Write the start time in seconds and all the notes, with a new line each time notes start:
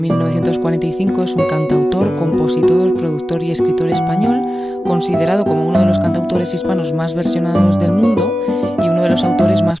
0.10 B2 D5
0.42 B3 F#4
1.07 B3 F#4
1.38 C#5
1.70 B3 F#4
2.01 D3 B4
2.32 B3 F#4
2.63 F#4
2.95 B3 F#4
3.59 B3 F#4
3.92 E3 F#5
4.23 B3 G4
4.85 B3 G4
5.14 E5
5.46 B3 G4
5.75 G2 E5
6.06 B3 E4
6.35 B4
6.64 B3 E4
7.25 B3 E4
7.55 G2 D5
7.88 B3 D4
8.03 C#5
8.17 B4
8.48 B3 D4
8.63 D5
8.78 E5
9.09 B3 D4
9.23 F#5
9.39 G#2 E5